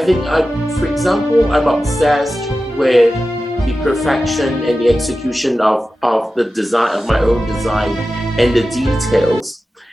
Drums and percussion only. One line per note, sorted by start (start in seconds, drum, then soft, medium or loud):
0.12 taiko medium
0.77 taiko medium
1.41 taiko medium
1.85 taiko medium
2.50 taiko medium
3.59 taiko medium
4.24 taiko medium
4.90 taiko medium
7.10 taiko medium
7.76 taiko medium
8.42 taiko medium
8.86 taiko medium